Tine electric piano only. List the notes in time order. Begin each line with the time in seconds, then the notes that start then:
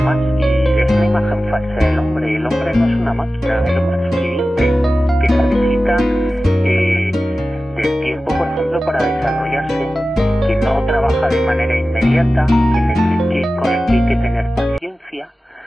Already playing: D#5
0.42 C#5
0.66 C5
3.46 C5
3.69 C#5
4.17 C5
4.39 A#4
4.62 B4
4.84 D#5
5.09 F5
5.32 C#5
5.55 B4
8.31 F#5
8.35 G5
8.57 B4
8.82 D#5
9.03 F#5
9.28 G5
9.96 E5
10.20 D#5
10.42 C#5
10.67 C5
10.89 A#4
11.14 C5
12.52 A#5
12.74 G#5
12.99 A5
13.20 C5
13.44 D#5
13.67 F#5
13.90 F5
14.59 C#5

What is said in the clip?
más. Y es una imagen falsa del hombre. El hombre no es una máquina, el hombre es un viviente que necesita eh, del tiempo, por ejemplo, para desarrollarse, que no trabaja de manera inmediata, que, que con el que hay que tener paciencia,